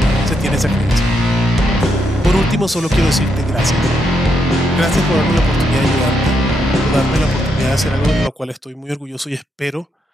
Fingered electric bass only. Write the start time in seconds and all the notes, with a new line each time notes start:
0.02 C1
0.25 C1
0.47 C1
0.70 C1
0.91 A#1
1.58 C1
1.80 C1
2.25 D#1
2.47 muted fingered electric bass stroke
2.92 D1
3.14 C1
3.59 D#1
4.03 F1
4.93 G1
5.15 C1
5.38 D#1
5.81 C1
6.26 C2
6.48 C1
7.16 C1
7.37 C1
7.59 C1
7.82 C1
8.05 A#1